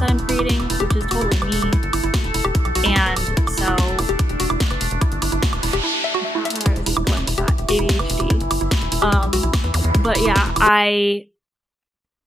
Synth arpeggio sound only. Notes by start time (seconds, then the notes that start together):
0.08 E4
0.29 E4
0.39 E4
0.49 F#4
0.70 E4
0.80 G4
0.91 E4
1.11 F#4
1.21 E4
1.42 B4
1.73 E4
1.93 E4
2.03 E4
2.14 F#4
2.34 E4
2.45 G4
2.55 E4
2.75 F#4
2.86 E4
3.06 B4
3.37 E4
3.58 E4
3.68 E4
3.78 F#4
3.99 E4
4.09 G4
4.19 E4
4.40 F#4
4.50 E4
4.71 B4
5.01 E4
5.22 E4
5.32 E4
5.42 F#4
5.63 E4
5.73 G4
5.84 E4
6.04 E5
6.14 F#4
6.25 E5
6.35 E4
6.45 E5
6.66 E4
6.86 E4
6.97 E4
7.07 F#4
7.28 E4
7.38 G4
7.48 E4
7.69 F#4
7.79 E4
7.99 B4
8.30 E4
8.51 E4
8.61 E4
8.71 F#4
8.92 E4
9.02 G4
9.12 E4
9.33 F#4
9.43 E4
9.64 B4
9.95 E4
10.15 E4
10.25 E4
10.36 F#4
10.56 E4